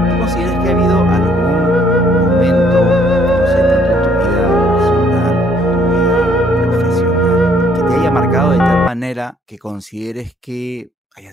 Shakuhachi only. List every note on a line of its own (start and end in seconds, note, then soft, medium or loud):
0.61 1.19 G#4 medium
1.18 2.29 A#4 loud
2.28 3.39 C5 loud
3.37 3.94 C#5 loud
3.93 4.45 A#4 loud
4.46 4.57 G4 medium
4.57 5.28 G#4 medium
5.57 6.65 A#4 loud
6.71 7.82 A#4 loud
6.71 6.76 C5 medium
7.81 8.65 G#4 medium